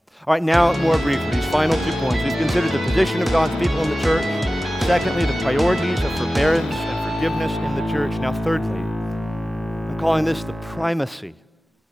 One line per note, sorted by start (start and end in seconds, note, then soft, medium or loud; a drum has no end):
0.52 0.70 C#2 medium
0.52 0.93 C#3 medium
0.52 0.91 G#3 medium
0.52 0.75 C#4 medium
0.52 0.74 E4 medium
0.52 0.93 C#5 medium
0.52 kick medium
0.52 closed hi-hat medium
0.56 0.71 G#4 medium
0.72 0.89 C#2 medium
0.72 0.93 E4 medium
0.72 0.95 G#4 medium
0.72 closed hi-hat medium
0.77 0.92 C#4 soft
0.92 1.09 C#2 medium
0.92 1.14 G#3 medium
0.92 1.12 C#4 medium
0.92 1.12 E4 medium
0.92 1.11 G#4 medium
0.92 1.29 E5 medium
0.92 kick medium
0.92 snare medium
0.92 closed hi-hat medium
1.12 1.29 E2 medium
1.12 1.32 C#3 medium
1.12 1.32 G#3 medium
1.12 1.31 C#4 medium
1.12 1.31 E4 medium
1.12 1.31 G#4 medium
1.12 closed hi-hat medium
1.32 1.49 F#1 medium
1.32 1.70 F#3 medium
1.32 1.54 C#4 medium
1.32 1.52 F#4 medium
1.32 1.49 A4 medium
1.32 1.72 F#5 medium
1.32 kick medium
1.32 closed hi-hat medium
1.51 1.68 F#1 medium
1.51 1.72 F#4 medium
1.51 1.73 A4 medium
1.51 closed hi-hat medium
1.55 1.71 C#4 medium
1.71 1.87 F#1 medium
1.71 2.09 F#3 medium
1.71 1.93 C#4 medium
1.71 1.91 F#4 medium
1.71 1.89 A4 medium
1.71 2.12 G#5 medium
1.71 kick medium
1.71 snare loud
1.71 closed hi-hat medium
1.90 2.07 B1 medium
1.90 2.10 C#4 medium
1.90 2.10 F#4 medium
1.90 2.09 A4 medium
1.90 closed hi-hat medium
2.10 2.26 A1 medium
2.10 2.48 A3 medium
2.10 2.33 B3 medium
2.10 2.32 E4 medium
2.10 2.29 A4 medium
2.10 kick medium
2.10 closed hi-hat medium
2.14 2.34 E5 medium
2.30 2.46 A1 medium
2.30 2.50 E4 medium
2.30 2.52 A4 medium
2.30 closed hi-hat medium
2.34 2.49 B3 medium
2.34 2.51 D5 medium
2.48 2.65 A1 medium
2.48 2.72 A3 medium
2.48 2.71 B3 medium
2.48 2.70 E4 medium
2.48 kick medium
2.48 snare loud
2.48 closed hi-hat medium
2.53 2.69 A4 medium
2.53 2.70 C#5 medium
2.68 2.85 F#2 medium
2.68 2.89 B3 medium
2.68 2.90 E4 medium
2.68 2.91 A4 medium
2.68 3.43 B4 medium
2.68 closed hi-hat soft
2.73 2.88 A3 medium
2.88 3.04 A1 medium
2.88 3.26 A3 medium
2.88 3.11 B3 medium
2.88 3.10 E4 medium
2.88 kick medium
2.88 closed hi-hat medium
2.93 3.08 A4 medium
3.07 3.23 A2 medium
3.07 3.29 E4 medium
3.07 3.30 A4 medium
3.07 closed hi-hat medium
3.12 3.28 B3 medium
3.26 3.43 A1 medium
3.26 3.65 A3 medium
3.26 3.50 B3 medium
3.26 3.48 E4 medium
3.26 kick medium
3.26 snare loud
3.26 closed hi-hat medium
3.31 3.46 A4 medium
3.46 3.62 B1 medium
3.46 3.66 E4 medium
3.46 3.65 A4 medium
3.46 closed hi-hat soft
3.51 3.67 B3 medium
3.64 3.81 C#2 medium
3.64 4.04 C#3 medium
3.64 4.03 G#3 medium
3.64 3.87 C#4 medium
3.64 4.05 C#5 medium
3.64 kick medium
3.64 closed hi-hat medium
3.69 3.86 E4 medium
3.69 3.84 G#4 medium
3.84 4.02 C#2 medium
3.84 4.06 E4 medium
3.84 4.07 G#4 medium
3.84 closed hi-hat medium
3.89 4.04 C#4 soft
4.03 4.20 C#2 medium
4.03 4.25 G#3 medium
4.03 4.24 C#4 medium
4.03 4.23 E4 medium
4.03 4.45 E5 medium
4.03 kick loud
4.03 snare medium
4.03 closed hi-hat medium
4.08 4.22 G#4 medium
4.23 4.44 G#2 medium
4.23 4.43 C#3 medium
4.23 4.42 G#3 medium
4.23 4.42 C#4 medium
4.23 4.42 E4 medium
4.23 4.41 G#4 medium
4.23 closed hi-hat soft
4.42 4.59 F#1 medium
4.42 4.80 F#3 medium
4.42 4.65 C#4 medium
4.42 4.63 F#4 medium
4.42 4.61 A4 medium
4.42 kick medium
4.42 closed hi-hat medium
4.48 4.65 F#5 medium
4.62 4.78 F#1 medium
4.62 4.84 F#4 medium
4.62 4.84 A4 medium
4.62 closed hi-hat medium
4.66 4.82 C#4 medium
4.66 4.84 G#5 medium
4.81 4.97 F#1 medium
4.81 5.19 F#3 medium
4.81 5.03 C#4 medium
4.81 5.01 F#4 medium
4.81 kick loud
4.81 snare loud
4.81 closed hi-hat medium
4.85 4.99 A4 medium
4.85 5.03 E5 medium
5.01 5.17 E1 medium
5.01 5.20 C#4 medium
5.01 5.20 F#4 medium
5.01 5.19 A4 medium
5.01 closed hi-hat medium
5.05 5.23 F#5 medium
5.20 5.36 A1 medium
5.20 5.56 A3 medium
5.20 5.41 B3 medium
5.20 5.39 E4 medium
5.20 5.37 A4 medium
5.20 kick loud
5.20 closed hi-hat medium
5.24 5.42 F#5 medium
5.38 5.56 A1 medium
5.38 5.58 E4 medium
5.38 5.60 A4 medium
5.38 closed hi-hat medium
5.42 5.58 B3 soft
5.42 5.48 E5 medium
5.57 5.75 A1 medium
5.57 5.80 A3 medium
5.57 5.79 B3 medium
5.57 5.78 E4 medium
5.57 kick medium
5.57 snare medium
5.57 closed hi-hat medium
5.61 5.77 A4 medium
5.61 5.83 E5 medium
5.78 5.94 F#2 medium
5.78 5.97 A3 soft
5.78 5.97 B3 medium
5.78 5.97 E4 medium
5.78 5.96 A4 medium
5.78 closed hi-hat soft
5.83 6.00 F#5 medium
5.97 6.13 E1 medium
5.97 6.36 E3 medium
5.97 6.36 G#3 medium
5.97 6.19 B3 medium
5.97 6.18 E4 medium
5.97 6.16 G#4 medium
5.97 kick medium
5.97 closed hi-hat medium
6.02 6.54 G#5 medium
6.17 6.33 E2 medium
6.17 6.37 B3 medium
6.17 6.38 E4 medium
6.17 6.40 G#4 medium
6.17 closed hi-hat medium
6.35 6.52 E1 medium
6.35 6.74 E3 medium
6.35 6.75 G#3 medium
6.35 6.58 B3 medium
6.35 6.56 E4 medium
6.35 kick loud
6.35 snare medium
6.35 closed hi-hat medium
6.41 6.54 G#4 medium
6.54 6.71 D2 medium
6.54 6.74 E4 medium
6.54 6.73 G#4 medium
6.54 closed hi-hat soft
6.59 6.75 B3 medium
6.72 10.81 A1 medium
6.72 10.87 A2 medium
6.72 10.80 A5 medium
6.76 10.88 E3 medium
6.76 10.90 A3 medium
6.76 10.91 C#4 medium
6.76 10.92 E4 medium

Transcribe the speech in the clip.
All right, now more briefly, these final two points. We've considered the position of God's people in the church. Secondly, the priorities of forbearance and forgiveness in the church. Now, thirdly, I'm calling this the primacy